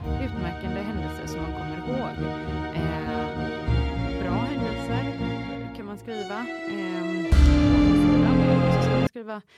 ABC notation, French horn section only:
X:1
M:6/8
L:1/8
Q:3/8=66
K:Ebm
V:1 name="French horn section"
[B,G]6- | [B,G]6 | [DF]6 | z2 G _F3 |
[K:Fdor] D3 C3 |]